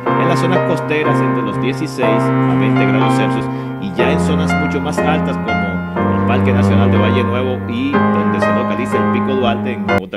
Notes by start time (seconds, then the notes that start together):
0.05 C2 C3 A#3 F4 C5
0.55 A#4 D#5
1.03 C3 A#3 F4 C5
1.53 C3
2.02 C2 C3 A#3 E4 A#4 C5 E5
2.76 F5
3.01 A#3 E4 C5 G5
3.99 F1 F2 G#3 F4 G#4 D#5
4.50 F5
4.97 F2 G#3 F4 D#5
5.47 F2 F5
5.96 G1 G2 A#3 F4 C5
6.95 A#3 F4 C5
7.93 G#1 G#2 G#3 G4 C5
8.42 C5 D#5
8.91 G#2 G#3 G4 C5
9.40 G#2
9.88 G1 G2 G3 F4 B4 F5